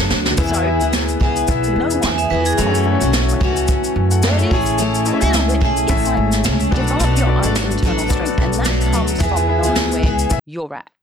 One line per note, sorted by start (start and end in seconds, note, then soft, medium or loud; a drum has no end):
0.00 0.38 B2 medium
0.00 0.37 F#3 medium
0.00 0.37 A3 medium
0.00 0.37 D4 medium
0.00 0.38 A4 medium
0.10 0.33 D2 medium
0.10 snare medium
0.25 snare medium
0.37 0.81 E2 loud
0.37 0.80 E3 medium
0.37 0.80 B3 medium
0.37 0.59 B3 medium
0.37 0.79 E4 medium
0.37 0.59 E4 medium
0.37 0.78 G#4 medium
0.37 0.59 G#4 medium
0.37 0.60 E5 medium
0.37 kick loud
0.37 shaker medium
0.54 shaker medium
0.65 1.27 B3 medium
0.65 1.27 E4 medium
0.65 1.27 G#4 medium
0.65 1.28 E5 medium
0.79 1.14 D2 medium
0.79 1.19 B3 soft
0.79 1.20 E4 medium
0.79 1.20 G#4 medium
0.79 shaker medium
0.93 snare loud
0.93 shaker medium
1.09 shaker soft
1.20 1.43 C#2 medium
1.20 2.02 E3 medium
1.20 2.02 B3 medium
1.20 2.04 E4 medium
1.20 2.03 G#4 medium
1.20 kick medium
1.36 shaker soft
1.48 1.71 B1 medium
1.48 2.29 B3 medium
1.48 2.30 E4 medium
1.48 2.30 G#4 medium
1.48 2.30 E5 medium
1.48 kick medium
1.48 shaker medium
1.64 shaker soft
1.76 1.98 E2 medium
1.91 shaker medium
2.03 2.26 E2 medium
2.03 2.29 E3 medium
2.03 2.29 B3 medium
2.03 2.30 E4 medium
2.03 2.30 G#4 medium
2.03 2.18 G#5 medium
2.03 snare loud
2.03 shaker medium
2.18 2.30 E5 medium
2.18 shaker soft
2.30 2.54 E2 medium
2.30 2.57 E3 medium
2.30 2.58 B3 medium
2.30 2.58 E4 medium
2.30 2.58 G#4 medium
2.30 2.45 B4 medium
2.45 2.72 G#4 medium
2.45 shaker medium
2.57 3.01 F#2 medium
2.57 2.93 F#2 loud
2.57 3.01 C#3 medium
2.57 3.01 E3 medium
2.57 2.79 A3 medium
2.57 3.00 A3 medium
2.57 3.00 C#4 loud
2.57 2.79 E4 medium
2.57 2.99 F#4 medium
2.57 2.80 F#4 medium
2.57 2.80 C#5 medium
2.57 shaker medium
2.75 shaker medium
2.86 3.47 A3 medium
2.86 3.48 E4 medium
2.86 3.48 F#4 medium
2.86 3.48 C#5 medium
3.00 3.34 B1 medium
3.00 3.39 E3 soft
3.00 3.40 A3 medium
3.00 3.40 C#4 medium
3.00 3.41 F#4 medium
3.00 shaker medium
3.13 snare loud
3.13 shaker medium
3.29 shaker soft
3.40 3.76 C#2 medium
3.40 4.23 E3 medium
3.40 4.24 A3 medium
3.40 4.25 C#4 medium
3.40 4.25 F#4 medium
3.40 kick medium
3.56 shaker soft
3.68 kick medium
3.68 shaker medium
3.84 shaker soft
3.96 4.41 F#2 loud
4.11 4.24 A4 medium
4.11 4.23 F#5 medium
4.11 shaker medium
4.23 4.51 E3 medium
4.23 4.50 A3 medium
4.23 4.51 C#4 medium
4.23 4.52 F#4 medium
4.23 4.38 E5 medium
4.23 snare loud
4.23 shaker medium
4.39 4.49 E4 medium
4.39 4.51 C#5 medium
4.39 shaker soft
4.50 5.09 A1 loud
4.50 4.96 A3 medium
4.50 4.77 A3 medium
4.50 4.78 C#4 medium
4.50 4.96 E4 medium
4.50 4.78 E4 medium
4.50 4.97 G#4 medium
4.50 4.78 G#4 medium
4.50 4.97 C#5 loud
4.50 kick loud
4.66 shaker soft
4.78 5.21 A3 medium
4.78 5.22 C#4 medium
4.78 5.21 E4 medium
4.78 5.20 G#4 medium
4.78 shaker medium
4.94 shaker medium
5.06 5.67 A3 medium
5.06 5.68 E4 medium
5.06 5.68 G#4 medium
5.06 5.14 D#5 medium
5.06 shaker soft
5.14 5.72 E5 medium
5.21 5.62 C#2 medium
5.21 5.60 C#4 soft
5.21 5.61 E4 soft
5.21 5.61 G#4 medium
5.21 shaker medium
5.33 snare loud
5.33 shaker medium
5.49 shaker soft
5.61 5.84 B1 medium
5.61 6.44 A3 medium
5.61 6.44 C#4 medium
5.61 6.45 E4 medium
5.61 6.45 G#4 medium
5.61 kick medium
5.77 shaker medium
5.88 6.12 A1 loud
5.88 6.70 A3 medium
5.88 6.71 E4 medium
5.88 6.71 G#4 medium
5.88 6.71 E5 loud
5.88 kick medium
5.88 shaker medium
6.05 shaker soft
6.17 6.46 G#1 medium
6.32 snare soft
6.32 shaker medium
6.44 6.67 C#2 loud
6.44 6.71 A3 medium
6.44 6.72 C#4 medium
6.44 6.73 E4 medium
6.44 6.73 G#4 medium
6.44 snare loud
6.44 shaker medium
6.60 shaker soft
6.71 6.95 B1 medium
6.71 6.99 F#3 medium
6.71 6.99 A3 medium
6.71 7.17 B3 medium
6.71 7.00 D4 medium
6.71 7.17 F#4 medium
6.71 7.18 A4 medium
6.71 7.00 A4 medium
6.71 7.18 D5 medium
6.71 kick loud
6.87 shaker soft
7.00 7.35 B1 loud
7.00 7.42 B2 medium
7.00 7.43 F#3 medium
7.00 7.43 A3 medium
7.00 7.42 D4 loud
7.00 7.41 A4 medium
7.00 shaker medium
7.16 shaker medium
7.26 7.88 B3 medium
7.26 7.88 F#4 medium
7.26 7.89 A4 medium
7.26 7.89 D5 medium
7.42 7.76 G#1 loud
7.42 7.82 A3 soft
7.42 7.83 D4 medium
7.42 7.82 A4 medium
7.42 shaker medium
7.56 snare loud
7.56 shaker medium
7.71 shaker soft
7.82 8.18 A1 medium
7.82 8.64 F#3 medium
7.82 8.65 A3 medium
7.82 8.66 D4 medium
7.82 8.66 A4 medium
7.82 kick medium
7.82 shaker soft
7.98 shaker soft
8.09 8.91 B3 medium
8.09 8.91 F#4 medium
8.09 8.91 A4 medium
8.09 8.92 D5 medium
8.09 kick loud
8.09 shaker medium
8.26 shaker soft
8.38 8.93 B1 loud
8.38 kick loud
8.53 shaker medium
8.65 8.92 F#3 medium
8.65 8.93 A3 medium
8.65 8.93 D4 medium
8.65 8.94 A4 medium
8.65 snare loud
8.65 shaker medium
8.81 shaker soft
8.93 9.16 D2 medium
8.93 9.20 F#3 medium
8.93 9.21 A3 medium
8.93 9.21 D4 medium
8.93 9.22 A4 medium
8.93 shaker medium
9.08 shaker soft
9.19 9.63 E2 loud
9.19 9.63 E3 medium
9.19 9.41 B3 medium
9.19 9.64 B3 medium
9.19 9.41 E4 medium
9.19 9.64 E4 loud
9.19 9.41 G#4 medium
9.19 9.62 G#4 medium
9.19 9.42 E5 medium
9.19 kick loud
9.19 shaker medium
9.37 shaker medium
9.47 10.09 B3 medium
9.47 10.10 E4 medium
9.47 10.10 G#4 medium
9.47 10.10 E5 medium
9.63 9.96 D2 medium
9.63 10.02 B3 soft
9.63 10.03 E4 soft
9.63 10.04 G#4 medium
9.63 shaker medium
9.76 snare loud
9.76 shaker medium
9.92 shaker soft
10.03 10.26 C#2 medium
10.03 10.40 E3 medium
10.03 10.40 B3 medium
10.03 10.40 E4 medium
10.03 10.40 G#4 medium
10.03 kick medium
10.19 shaker medium
10.30 10.40 B1 medium
10.30 10.40 B3 medium
10.30 10.40 E4 medium
10.30 10.40 G#4 medium
10.30 10.40 E5 medium
10.30 kick medium
10.30 shaker medium